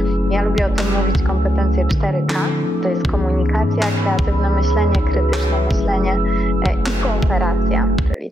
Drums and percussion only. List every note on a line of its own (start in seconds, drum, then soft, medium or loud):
0.58 kick medium
0.78 clap loud
1.15 kick medium
1.91 kick medium
2.30 clap loud
3.05 kick loud
3.82 clap loud
4.19 kick medium
4.95 kick medium
5.34 clap loud
5.71 kick medium
6.66 kick medium
6.86 clap loud
7.22 kick medium
7.98 kick medium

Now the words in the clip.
Ja lubię o tym mówić kompetencje 4K. To jest komunikacja, kreatywne myślenie, krytyczne myślenie e, i kooperacja, czyli